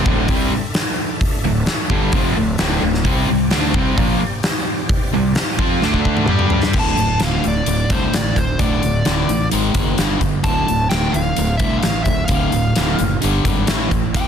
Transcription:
Already playing: D4 A4 E5
0.06 D1 D2 A2 D3, kick
0.28 C2 C3 G3 C4, kick, open hi-hat
0.52 muted overdriven electric guitar stroke, muted distorted electric guitar stroke, muted fingered electric bass stroke
0.74 snare, open hi-hat
1.21 kick, open hi-hat
1.45 D1 D2 A2
1.66 snare, open hi-hat
1.90 G1 G2 D3 G3, kick
2.12 F1 F2 C3 F3, kick, open hi-hat
2.36 D1 D2 A2
2.58 D1 D2 A2 D3, snare, open hi-hat
2.82 D1 D2 A2
2.94 snare
3.05 C2 C3 G3 C4 G4 D5, kick, open hi-hat
3.29 C2 C3 G3
3.50 D2 D3 A3 D4, snare, open hi-hat
3.74 C2 C3 G3 C4, kick
3.97 A#1 A#2 F3 A#3, kick, open hi-hat
4.20 muted overdriven electric guitar stroke, muted fingered electric bass stroke, muted distorted electric guitar stroke
4.43 snare, open hi-hat
4.89 kick, open hi-hat
5.13 C2 C3 G3
5.35 snare, open hi-hat
5.59 F2 F3 C4 F4, kick
5.82 D2 D3 A3 D4 A4 E5, snare
5.94 kick
6.05 kick
6.17 mid tom
6.28 G2 G3 D4 G4, mid tom
6.39 mid tom
6.50 floor tom
6.63 snare
6.73 D1 D2 A2 D3, kick, crash
6.79 A5
6.97 D1 D2 A2, closed hi-hat
7.20 D1 D2 A2 D3 F5, snare, closed hi-hat
7.44 D1 D2 A2, closed hi-hat
7.48 D5
7.66 D1 D2 A2, closed hi-hat
7.90 C2 D2 A2 D3 C5, kick, closed hi-hat
8.13 A1 D2 A2 D5, snare, closed hi-hat
8.36 D1 D2 A2 C5, kick, closed hi-hat
8.59 D1 D2 A2 D3 D5, kick, closed hi-hat
8.83 D1 D2 A2, closed hi-hat
9.05 D1 D2 A2 D3, snare, closed hi-hat
9.29 A1 D2 A2, closed hi-hat
9.52 G#1 G#2 D#3 G#3, closed hi-hat
9.74 F#1 G#2 D#3 G#3, kick, closed hi-hat
9.98 G1 G2 D3 G3, snare, closed hi-hat
10.21 G1 G2 D3, kick, closed hi-hat
10.44 D1 D2 A2 D3 A5, kick, closed hi-hat
10.68 D1 D2 A2, closed hi-hat
10.89 D1 D2 A2 D3 G5, snare, closed hi-hat
11.12 D1 D2 A2 F5, closed hi-hat
11.37 D1 D2 A2, closed hi-hat
11.57 C2 D2 A2 E5, kick, closed hi-hat
11.62 D3
11.79 F5, closed hi-hat
11.83 A1 D2 A2, snare
12.04 D1 E5, kick, closed hi-hat
12.08 D2 A2
12.25 F5, kick, closed hi-hat
12.30 D1 D2 A2 D3
12.52 D1 D2 A2, closed hi-hat
12.76 D1 D2 A2 D3, snare, closed hi-hat
12.99 F#1 D2 A2, closed hi-hat
13.22 G1 G2 D3 G3, closed hi-hat
13.45 G#1 G2 D3 G3, kick, closed hi-hat
13.67 A1 A2 E3 A3, snare, closed hi-hat
13.91 A1 A2 E3, kick, closed hi-hat
14.14 D1 D2 A2 D3 G5, kick, closed hi-hat

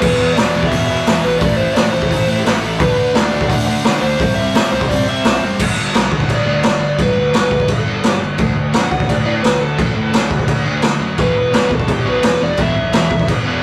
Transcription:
Already playing: B4
0.01 E1 E2 B2 E3, kick, open hi-hat, crash
0.19 E2 B2 E3
0.33 E1 E2 B2 E3 D5, open hi-hat
0.37 snare
0.53 E1 E2 B2 E3
0.63 kick
0.67 E2 E5
0.71 E1 B2 E3, kick, open hi-hat
0.87 E2 B2 E3 E5
1.07 E2 B2 E3, snare, open hi-hat
1.21 B1 E2 B2 E3 B4
1.39 A1 A2 E3 A3 D5, kick, open hi-hat
1.56 A2 E3 A3 C5
1.74 A2 E3 A3 D5, snare, open hi-hat
1.90 A1 A2 E3 A3 C5
2.02 kick
2.10 A1 A2 E3 A3, kick, open hi-hat
2.27 A2 E3 A3
2.38 G4
2.44 A1 A2 E3 A3 A4, snare, open hi-hat
2.62 A1 A2 E3 A3
2.79 D2 D3 A3 D4 B4, kick, open hi-hat
2.96 D3 A3 D4
3.13 D2 D3 A3 D4 D5, snare, open hi-hat
3.32 D2 D3 A3 D4
3.41 kick
3.48 D2 D3 A3 D4 F#5, kick, open hi-hat
3.65 D3 A3 D4 F#5
3.84 D3 A3 D4, snare, open hi-hat
4.00 D2 D3 A3 D4 C5
4.19 C2 C3 G3 C4, kick, open hi-hat
4.35 C3 G3 E5
4.39 C4
4.54 C3 G3 C4, snare, open hi-hat
4.71 C2 C3 G3 C4 C5
4.81 kick
4.89 C2 C3 G3 C4 D5, kick, open hi-hat
5.07 C3 G3 C4 E5
5.24 C2 C3 G3 C4, snare, open hi-hat
5.42 F#1 C3 G3 C4
5.58 G1 G2 D3 G3, kick, crash
5.76 G1 G2 D3
5.94 B1 G2 D3 G3, snare, crash
6.12 G1 G2 D3, kick
6.20 kick
6.27 G1 G2 D3 D5, kick, crash
6.45 D2 G2 D3 G3
6.62 G1 G2 D3 D5, snare, crash
6.79 G1 G2 D3
6.98 G1 G2 D3 G3 B4, kick, crash
7.15 D2 G2 D3
7.33 G1 G2 D3 G3, snare, crash
7.37 B4
7.51 G1 G2 D3, kick
7.60 kick
7.68 G2 D3 A4, kick, crash
7.85 G1 G2 D3 G3
8.04 G2 D3, snare, crash
8.21 G1 G2 D3
8.37 D2 D3 A3 D4, kick, crash
8.56 D2 D3 A3
8.72 F#2 D3 A3 D4 F#5, snare, crash
8.90 D2 D3 A3 F#5, kick
9.00 kick
9.07 D2 D3 A3 D5, kick, crash
9.25 A2 D3 A3 D4 D5
9.42 D2 D3 A3 B4, snare, crash
9.59 D2 D3 A3 A4
9.77 D2 D3 A3 D4, kick, crash
9.95 A2 D3 A3
10.12 D2 D3 A3 D4, snare, crash
10.30 D2 D3 A3, kick
10.39 kick
10.48 D3 A3, kick, crash
10.65 D2 D3 A3 D4
10.82 D3 A3, snare, crash
11.00 F#2 D3 A3
11.18 E1 E2 B2 E3 B4, kick, crash
11.35 E1 E2 B2 B4
11.52 G1 E2 B2 E3, snare, crash
11.69 E1 E2 B2, kick
11.74 A4
11.80 kick
11.88 E1 E2 B2, kick, crash
11.92 G4
12.05 B1 E2 B2 E3 B4
12.23 E1 E2 B2, snare, crash
12.40 E1 E2 B2 D5
12.57 E1 E2 B2 E3, kick, crash
12.61 E5
12.75 B1 E2 B2
12.92 E1 E2 B2 E3, snare, crash
13.10 E1 E2 B2, kick
13.19 kick
13.27 E2 B2, kick, crash
13.44 E1 E2 B2 E3

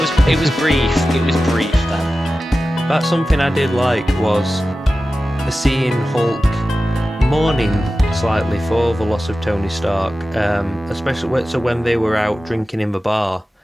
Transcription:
Already playing: E3 G#3 B3 E4 F#4 C#5
0.17 E1 E3 G#3 B3 E4 B4, kick, snare
0.32 snare
0.44 E3 G#3 B3 E4
0.58 snare
0.69 E1 E3 G#3 B3 E4 G#4, snare
0.96 E2 E3 G#3 B3 E4 F#4, snare
1.09 snare
1.22 E3 G#3 B3 E4
1.35 snare
1.48 E3 G#3 B3 E4, snare
1.61 snare
1.73 E2 B3 D#4 G#4 D#5, kick, crash
1.99 B4, closed hi-hat
2.25 E3 A3 D#5, closed hi-hat
2.40 B3
2.52 E3 D#4, kick, snare, closed hi-hat
2.77 B2 B3 B4, closed hi-hat
3.03 C#5, closed hi-hat
3.30 F#2 A3 B3 E4, kick, closed hi-hat
3.56 B4, closed hi-hat
3.82 F#3 A3, closed hi-hat
4.08 F#2 B3 G#4, kick, snare, closed hi-hat
4.34 C#3 A3 E5, closed hi-hat
4.60 closed hi-hat
4.86 C#2 C#3 B3 E4 G#4 E5, kick, closed hi-hat
5.13 C#5, closed hi-hat
5.39 E3 B3 E5, closed hi-hat
5.65 C#3 E4, kick, snare, closed hi-hat
5.91 G#2 B3 B4, closed hi-hat
6.17 C#5, closed hi-hat
6.44 A1 A2 C4 E4 F#4, kick, closed hi-hat
6.70 C5, closed hi-hat
6.95 E3 C4, closed hi-hat
7.21 A1 E4 A4, kick, high tom
7.35 high tom
7.48 E3 A3 F#5
7.61 C4, mid tom
7.73 floor tom
7.86 floor tom
7.99 E2 E3 B3, kick, floor tom, crash
8.04 G#4
8.08 G#4 B4 E5

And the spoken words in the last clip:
was it was brief. It was brief then. That's something I did like was seeing Hulk mourning slightly for the loss of Tony Stark, um, especially when- so when they were out drinking in the bar